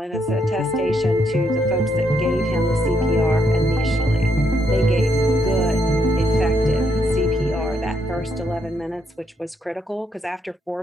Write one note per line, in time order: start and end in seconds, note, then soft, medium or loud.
0.13 9.80 A1 medium
0.13 9.83 A2 medium
0.13 0.21 A2 medium
0.13 1.35 A4 loud
0.13 9.84 C7 medium
0.25 0.36 A2 loud
0.25 9.83 A3 medium
0.25 9.83 E4 medium
0.43 0.48 A2 medium
0.49 5.65 C4 medium
0.59 0.66 D3 medium
0.74 0.85 C4 medium
0.89 0.97 A2 medium
1.04 1.12 A2 medium
1.15 9.83 E5 medium
1.19 1.24 A2 medium
1.33 1.42 D3 medium
1.33 2.56 C5 loud
1.50 1.61 C4 medium
1.65 1.73 A2 medium
1.80 1.88 A2 loud
1.95 2.00 A2 medium
2.10 2.18 D3 medium
2.25 2.37 C4 medium
2.40 2.48 A2 medium
2.55 2.63 A2 medium
2.55 2.86 B4 loud
2.71 2.75 A2 medium
2.85 2.94 D3 medium
2.85 4.07 A4 medium
3.01 3.13 C4 medium
3.16 3.24 A2 medium
3.31 3.39 A2 medium
3.46 3.51 A2 medium
3.61 3.69 D3 medium
3.77 3.88 C4 medium
3.91 3.99 A2 medium
4.07 4.15 A2 medium
4.22 4.27 A2 medium
4.37 4.45 D3 medium
4.52 4.64 C4 medium
4.67 4.75 A2 medium
4.67 4.99 B4 loud
4.83 4.91 A2 loud
4.98 5.03 A2 medium
4.98 5.88 A4 loud
5.13 5.21 D3 medium
5.28 5.40 C4 medium
5.43 5.51 A2 medium
5.43 9.83 B3 medium
5.58 5.66 A2 loud
5.74 5.78 A2 medium
5.89 5.97 D3 medium
5.89 9.18 A4 loud
6.04 6.16 C4 medium
6.19 6.27 A2 medium
6.34 6.42 A2 loud
6.50 6.54 A2 medium
6.65 6.72 D3 medium
6.80 6.92 C4 medium
6.95 7.03 A2 medium
7.10 7.18 A2 medium
7.25 7.30 A2 medium
7.40 7.48 D3 medium
7.56 7.67 C4 medium
7.71 7.79 A2 medium
7.86 7.94 A2 loud
8.01 8.06 A2 medium
8.16 8.24 D3 medium
8.31 8.43 C4 medium
8.46 8.54 A2 medium
8.61 8.69 A2 loud
8.77 8.81 A2 medium
8.92 9.00 D3 medium
9.07 9.19 C4 medium
9.22 9.30 A2 medium
9.37 9.45 A2 loud
9.52 9.57 A2 medium
9.68 9.76 D3 medium